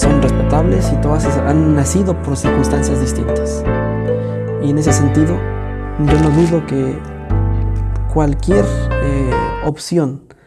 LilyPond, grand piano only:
<<
  \new Staff \with { instrumentName = "Grand piano" } { \time 6/8 \key g \major \tempo 4. = 49 <a cis' e' g' c'' cis''>4 r8 <a c' cis' e' g' a'>4 r8 | <c' d' e' fis' a' d''>4 r8 <c' d' fis' a' c'' d''>4 r8 | <b d' g' d'' fis''>4 r8 <b d' g' a' fis''>4 r8 | r4. d''8 c''8 bes'8 | }
  \new Staff \with { instrumentName = "Grand piano" } { \clef bass \time 6/8 \key g \major a,4. r4. | d4. r4. | g,4. r4. | <e a b>4. <d aes c'>4. | }
>>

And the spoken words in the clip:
son respetables y todas han nacido por circunstancias distintas. Y en ese sentido, yo no dudo que cualquier eh, opción